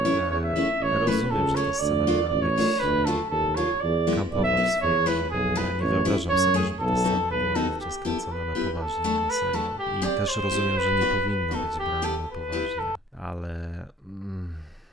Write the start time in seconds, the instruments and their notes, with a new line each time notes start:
Already playing: tuba A1, flugelhorn C#5
0.05 steel-string acoustic guitar A3 C#4 E4
0.30 tuba E2, flugelhorn C#5
0.44 flugelhorn E5
0.56 steel-string acoustic guitar A3 C#4 E4
0.80 tuba A1, flugelhorn C#5
1.07 steel-string acoustic guitar A3 C#4 E4, flugelhorn B4
1.31 tuba C#2, flugelhorn A4
1.55 steel-string acoustic guitar A3 C#4 E4, flugelhorn C#5
1.79 tuba D2, flugelhorn D5
2.07 steel-string acoustic guitar A3 D4 F4
2.29 tuba A1, flugelhorn D5
2.41 flugelhorn C#5
2.57 steel-string acoustic guitar A3 D4 F4
2.79 tuba D2, flugelhorn B4
3.05 steel-string acoustic guitar A3 D4 F4, flugelhorn A4
3.30 tuba D#2, flugelhorn A4
3.55 steel-string acoustic guitar A3 D4 F4, flugelhorn C#5
3.81 tuba E2, flugelhorn D5
4.07 steel-string acoustic guitar G#3 B3 E4
4.32 tuba B1, flugelhorn D5
4.44 flugelhorn E5
4.57 steel-string acoustic guitar G#3 B3 E4
4.81 tuba E2, flugelhorn C#5
5.06 steel-string acoustic guitar G#3 B3 E4, flugelhorn B4
5.30 tuba B1, flugelhorn G#4
5.56 steel-string acoustic guitar G#3 B3 E4, flugelhorn B4
5.80 tuba A1, flugelhorn C#5
6.05 steel-string acoustic guitar A3 C#4 E4
6.29 tuba F#2, flugelhorn C#5
6.54 steel-string acoustic guitar A3 C#4 E4, flugelhorn G#4
6.80 tuba B1, flugelhorn A4
7.04 steel-string acoustic guitar B3 D#4 F#4
7.29 tuba B1, flugelhorn B4
7.55 tuba D#2, steel-string acoustic guitar B3 D#4 F#4, flugelhorn A4
7.80 flugelhorn G4
8.05 steel-string acoustic guitar B3 E4 G4, flugelhorn A4
8.32 flugelhorn B4
8.55 steel-string acoustic guitar B3 E4 G4
8.73 flugelhorn B4
8.81 flugelhorn A4
9.04 steel-string acoustic guitar A3 D4 F#4
9.30 flugelhorn B4
9.53 steel-string acoustic guitar A3 D4 F#4, flugelhorn A4
9.79 flugelhorn G4
10.02 steel-string acoustic guitar C4 E4 G4, flugelhorn D5
10.28 flugelhorn C5
10.51 steel-string acoustic guitar C4 E4 G4
10.77 flugelhorn B4
11.01 steel-string acoustic guitar B3 D#4 F#4
11.29 flugelhorn B4
11.51 steel-string acoustic guitar B3 D#4 F#4, flugelhorn A4
11.79 flugelhorn G4
12.02 steel-string acoustic guitar B3 E4 G4, flugelhorn A4
12.31 flugelhorn B4
12.52 steel-string acoustic guitar B3 E4 G4
12.79 flugelhorn A4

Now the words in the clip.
rozumiem, że ta scena miała być e, kampowa w swojej wymowie. No ja nie wyobrażam sobie, żeby ta scena była wówczas kręcona na poważnie i na serio. I też rozumiem, że nie powinno być brana na poważnie, ale mm,